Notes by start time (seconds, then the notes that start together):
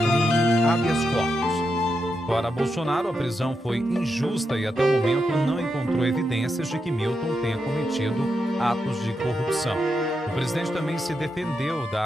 Already playing: A2 F4 F5
0.03 D#6
0.30 A#2 F4 F5 G6
0.58 F6
0.85 D#2 G4 G5 D#6
1.13 D6
1.42 F2 A4 A5 C6
2.01 A4
2.30 G4
2.58 A#3 G4
2.86 F4 D5
3.14 F3 D4
3.41 C4 D5
3.69 G3 A#3
3.96 D5
4.23 D3
4.50 D5
4.77 C4 G4
5.04 F4 C5 D#5
5.32 D#3 D#4
5.46 C4
5.59 D4 C5
5.87 F3 C4
6.15 A#4 C5
6.43 F3
6.58 D4
6.71 D#4 A4 C5
6.86 F4
6.99 A#3 G4 A#4 D5
7.27 F4
7.55 A3 D4 A#4 D5
7.83 C4
8.10 G3 A#3 A#4 D5
9.20 D#3 A#4 G5
9.47 G4
9.75 F4 A#4 F#5
10.02 D#4
10.30 F3 D4 A#4 F5
10.86 A4 F5
11.42 A#2 D5 A#5
11.57 D6
11.70 D5 C6